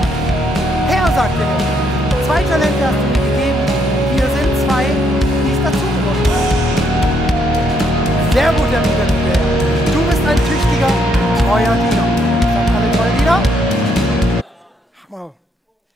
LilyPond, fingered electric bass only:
\new Staff \with { instrumentName = "Fingered electric bass" } { \clef bass \time 4/4 \key ees \minor \tempo 4 = 116 ees,,4 ees,,8 ees,,8 ees,,8 ees,8 des,4 | des,4 des,8 des,8 des,8 des,8 ces,4 | des,4 des,8 des,8 des,8 des,8 ces,4 | ees,,8 ees,,8 ees,,8 ees,,8 ees,,4 ees,,8 aes,,8 |
ees,,8 ees,,8 ees,,8 ees,,8 ees,,8 des,8 ges,,8 ees,,8 | bes,,8 bes,,8 bes,,8 bes,,8 bes,,4 bes,,8 ees,8 | bes,,8 bes,,8 bes,,8 bes,,8 bes,,8 aes,8 des,8 bes,,8 | }